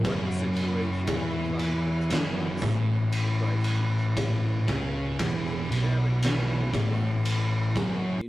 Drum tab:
RD |xxxxxxxx|xxxxxxxx|
SD |----o---|----o---|
BD |o-o--o--|ooo--o-o|